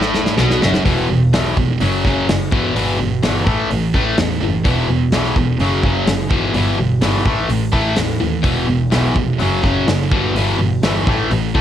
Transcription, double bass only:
Already playing: A1
0.37 B1
0.61 F#1
0.86 E1
1.09 E1
1.32 B1
1.57 F1
1.80 F#1
2.05 F#1
2.29 F#1
2.52 G1
2.76 G1
3.00 G1
3.24 G1
3.47 A1
3.71 A1
3.94 A1
4.18 E2
4.41 F#1
4.65 E1
4.88 E1
5.11 B1
5.36 E1
5.58 F#1
5.83 F#1
6.07 F#1
6.31 G1
6.53 G1
6.78 G1
7.01 G1
7.25 A1
7.49 A1
7.73 A1
7.97 E2
8.21 D#2
8.44 E1
8.68 E1
8.92 B1
9.15 F1
9.40 F#1
9.64 F#1
9.86 F#1
10.12 G1
10.34 G1
10.58 G1
10.82 G1
11.07 A1
11.30 A1
11.55 A1

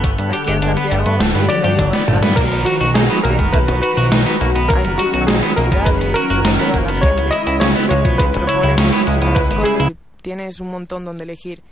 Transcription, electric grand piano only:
1.49 D5
2.36 A#4
2.65 F#4
2.94 G#4
3.23 A#4
3.53 B4
3.82 B4
4.69 A#4
4.98 F#4
5.27 G#4
5.56 A#4
5.85 B4
6.14 A#4
7.01 C#5
7.31 D#5
7.60 C#5
7.89 C#5
8.18 B4
8.47 C#5
9.35 B4
9.64 G#4

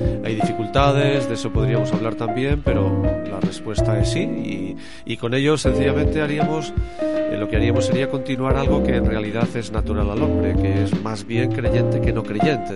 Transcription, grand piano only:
Already playing: G#3 C4 C#4 D#4 C5
0.40 F4 F5
0.99 D#4 D#5
1.14 C#4 C#5
1.75 D#4 D#5
2.28 F4 F5
2.66 F3 A#3 C#4 C#5
3.04 D#4 D#5
3.78 E4 E5
4.17 E3 A#3 C#4
5.65 G3 G#3 C4 D#4 C5
6.40 F4 F5
6.99 D#4 D#5
7.14 D#4 D#5
7.74 C4 C5
8.50 A#3 A#4
8.59 B4
8.66 F#3 A#3 C4 D#4 C5
10.15 A3 C#4 D#4
11.65 G#3 C4 C#4 D#4 C5
12.39 F4 F5

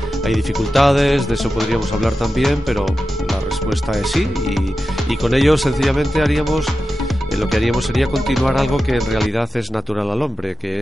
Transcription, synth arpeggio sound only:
0.02 G#4
0.13 C#4
0.24 F#3
0.34 G#4
0.45 C#4
0.55 F#3
0.66 G#4
0.76 C#4
0.87 F#3
0.98 G#4
1.08 C#4
1.19 F#3
1.29 G#4
1.40 A3
1.50 G#4
1.61 G#3
1.71 E3
1.82 F#3
1.93 F#3
2.03 F#3
2.14 G#4
2.24 C#4
2.35 F#3
2.45 G#4
2.56 C#4
2.67 F#3
2.77 G#4
2.88 C#4
2.98 F#3
3.09 G#4
3.19 C#4
3.30 F#3
3.41 G#4
3.51 C#4
3.62 F#3
3.72 G#4
3.83 C#4
3.93 F#3
4.04 G#4
4.14 C#4
4.25 F#3
4.36 G#4
4.46 C#4
4.57 F#3
4.67 G#4
4.78 C#4
4.88 F#3
4.99 G#4
5.09 C#4
5.20 F#3
5.31 G#4
5.41 C#4
5.52 F#3
5.62 G#4
5.73 C#4
5.83 F#3
5.94 G#4
6.05 C#4
6.15 F#3
6.26 G#4
6.36 C#4
6.47 F#3
6.57 G#4
6.68 C#4
6.79 F#3
6.89 G#4
7.00 C#4
7.10 F#3
7.21 G#4
7.31 C#4
7.42 F#3
7.52 G#4
7.63 C#4
7.74 F#3
7.84 G#4
7.95 C#4
8.05 F#3
8.16 G#3
8.26 F#3
8.37 F#3
8.48 F#3
8.58 G#3
8.69 F#3
8.79 G#4
8.90 C#4
9.00 F#3
9.11 G#4
9.21 C#4

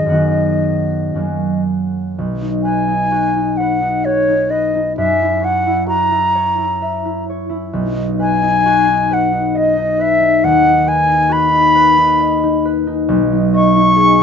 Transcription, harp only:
Already playing: G#4 G#5
0.06 F#2 B3 F#5
0.10 D#3 D#4 F#4
1.15 F#2 F#3 A#3 C#4
2.18 B1
2.42 D#4
2.65 B4
2.88 D#4
3.11 F#4
3.36 D#4
3.60 B4
3.81 D#4
4.06 F#4
4.29 D#4
4.51 B4
4.75 D#4
4.98 F#2
5.21 E4
5.42 C#5
5.67 E4
5.87 F#4
6.11 E4
6.35 C#5
6.58 E4
6.82 E5
7.05 E4
7.30 C#5
7.49 E4
7.73 B1
7.96 D#4
8.19 B4
8.43 D#4
8.66 F#4
8.89 D#4
9.11 B4
9.32 D#4
9.55 D#5
9.77 D#4
9.99 B4
10.20 D#4
10.44 D#2
10.65 D#4
10.87 B4
11.09 D#4
11.29 F#4
11.52 D#4
11.75 B4
11.98 D#4
12.20 D#5
12.44 D#4
12.65 B4
12.87 D#4
13.09 B1
13.32 D#4
13.54 D#5
13.76 D#4
13.96 G#4
14.18 D#4

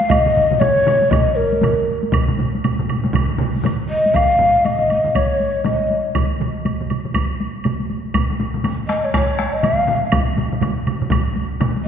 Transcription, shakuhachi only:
Already playing: F5
0.10 D#5
0.60 C#5
1.10 D#5
1.35 A#4
3.89 D#5
4.15 F5
4.65 D#5
5.15 C#5
5.65 D#5
8.88 D#5
9.04 C#5
9.15 C#5
9.53 D#5
9.64 F5

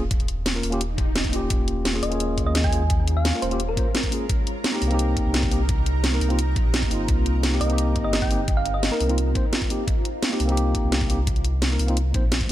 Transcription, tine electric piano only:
0.53 A#3 C#4 F4 A#4
0.70 A#3 C#4 F4 G4
1.30 A#3 C#4
1.34 F4 G4
1.93 A#3 C#4 F4 G#4
2.08 A#3 C#4
2.13 F4 G#4
2.71 A#3 C#4 F4 G#4
3.32 A#3 C#4 F4 A#4
3.50 A#3 C#4 F4 G4
3.76 A#3 C#4 F4 C5
4.10 A#3 C#4 F4 G#4
4.72 A#3 C4 D#4 G4
4.88 A#3 C4
4.92 D#4 G4
5.50 A#3 C4 D#4 G4
6.11 A#3 C4 D#4 A#4
6.28 A#3 C4 D#4 F4
6.88 A#3 C4
6.92 D#4 F4
7.51 A#3 C4 D#4 G4
7.66 A#3 C4
7.71 D#4 G4
8.29 A#3 C4 D#4 G4
8.90 A#3 C4 D#4 A#4
9.08 A#3 C4 D#4 F4
9.34 A#3 C4 D#4 C5
9.68 A#3 C4 D#4 G4
10.30 A#3 C4 D#4 G4
10.45 A#3 C4
10.50 D#4 G4
11.08 A#3 C4 D#4 G4
11.70 A#3 C4 D#4 A#4
11.87 A#3 C4 D#4 F4
12.13 A#3 C4 D#4 C5
12.48 A#3

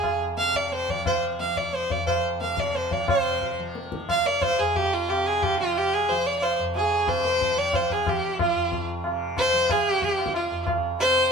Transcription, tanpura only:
Already playing: F2 C3 F3
0.37 C3
0.90 F3
1.40 F3
1.89 F2
2.40 C3
2.91 F3
3.09 C3
3.59 F3
4.09 F3
4.59 F2
5.10 C3
5.60 F3
6.11 F3
6.59 F2
7.07 C3
7.57 F3
8.07 F3
8.55 F2
9.04 C3
9.53 F3
10.01 F3
10.50 F2
10.98 C3

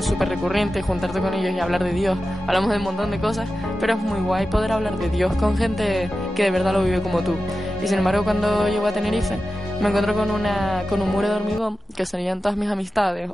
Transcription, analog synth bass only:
Already playing: F#1
0.55 A1
0.68 F#1
1.17 F#1
1.61 F#1
3.02 A1
3.64 F#1
4.08 F#1
4.39 F#1
5.01 C#2
5.18 D#1
5.32 C#2
5.63 F#1
6.11 F#1
6.56 F#1
7.97 F#1
8.59 F#1
9.03 F#1
9.34 F#1
10.44 F#1
10.58 F#1
11.06 F#1
11.50 F#1

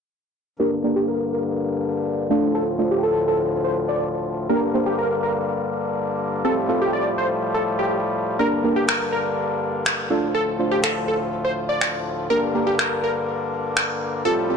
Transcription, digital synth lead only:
0.60 A#4
0.96 G4
1.08 A#4
1.33 A#4
2.55 A4
2.91 G4
3.03 A4
3.28 A4
3.64 C5
3.89 D5
4.49 A#4
4.86 G4
4.98 A#4
5.23 A#4
6.45 A4
6.82 G4
6.93 D5
7.18 C5
7.54 A4
7.79 G4
8.39 A#4
8.76 G4
8.88 A#4
9.12 A#4
10.35 A4
10.71 G4
10.84 A4
11.08 A4
11.45 C5
11.69 D5
12.30 A#4
12.67 G4
12.79 A#4
13.04 A#4
14.25 A4

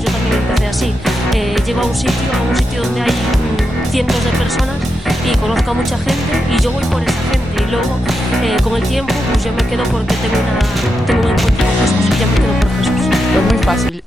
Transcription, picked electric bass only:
0.07 B1
0.58 B1
1.08 B1
1.33 B1
1.58 B1
1.83 B1
2.07 B1
2.33 B1
2.59 B1
2.82 B2
3.09 B1
3.34 D#2
3.59 E1
3.84 E1
4.08 E1
4.59 E1
5.08 E1
5.34 E1
5.59 E1
5.82 E1
6.06 E1
6.32 E1
6.59 E1
6.82 E2
7.07 E1
7.34 E1
7.59 B1
7.84 B1
8.08 B1
8.59 B1
9.10 B1
9.35 B1
9.60 B1
9.85 B1
10.09 B1
10.34 B1
10.61 B1
10.83 B2
11.10 B1
11.35 B1
11.62 B1
11.85 F#2
12.11 B1
12.37 B1
12.62 B1
12.86 B1
13.12 B1
13.36 A2
13.63 B1

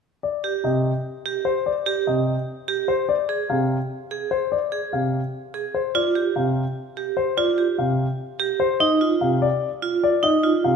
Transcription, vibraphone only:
0.44 G4
1.26 G4
1.86 G4
2.68 G4
3.29 G#4
4.11 G#4
4.72 G#4
5.54 G#4
5.95 F4
6.16 G4
6.97 G4
7.38 F4
7.58 G4
8.40 G4
8.80 D#4
9.01 F4
9.82 F4
10.23 D#4
10.43 F4

